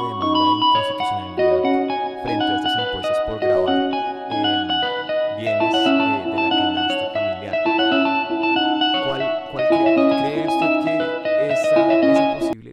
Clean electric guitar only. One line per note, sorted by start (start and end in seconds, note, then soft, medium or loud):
0.22 0.35 C#6 medium
0.35 0.52 B5 medium
0.62 0.78 B5 medium
0.75 0.91 C#5 soft
1.00 1.16 F#5 medium
1.39 1.55 D#5 medium
1.65 1.80 F#5 soft
1.90 2.06 G#5 soft
2.28 2.40 G#5 medium
2.41 2.57 F#5 soft
2.66 2.82 F#5 soft
2.79 2.95 B4 soft
3.04 3.21 D#5 soft
3.42 3.59 D#5 soft
3.68 3.85 F#5 soft
3.93 4.10 G#5 soft
4.32 4.44 G#5 soft
4.44 4.62 F#5 soft
4.70 4.87 F#5 soft
4.83 5.00 B4 soft
5.09 5.26 D#5 soft
5.47 5.64 E5 medium
5.60 5.73 A5 medium
5.74 5.90 F#5 soft
5.86 6.03 E5 medium
6.00 6.16 A5 soft
6.38 6.51 A5 medium
6.51 6.67 F#5 medium
6.77 6.93 F#5 soft
6.90 7.06 C#5 soft
7.15 7.32 E5 soft
7.53 7.70 E5 medium
7.66 7.79 A5 medium
7.79 7.95 F#5 medium
7.92 8.08 E5 medium
8.05 8.21 A5 soft
8.43 8.56 A5 medium
8.56 8.73 F#5 medium
8.81 8.98 F#5 medium
8.94 9.11 C#5 soft
9.20 9.37 E5 soft
9.59 9.75 D#5 medium
9.72 9.88 G#5 medium
9.86 9.97 E5 medium
9.97 10.14 D#5 medium
10.11 10.27 G#5 medium
10.48 10.65 G#5 medium
10.62 10.78 E5 medium
10.87 11.03 E5 medium
11.00 11.16 B4 soft
11.25 11.42 D#5 medium
11.51 11.64 E5 medium
11.64 11.80 D#5 medium
11.76 11.93 G#5 medium
11.90 12.02 E5 medium
12.03 12.19 D#5 medium
12.16 12.32 G#5 soft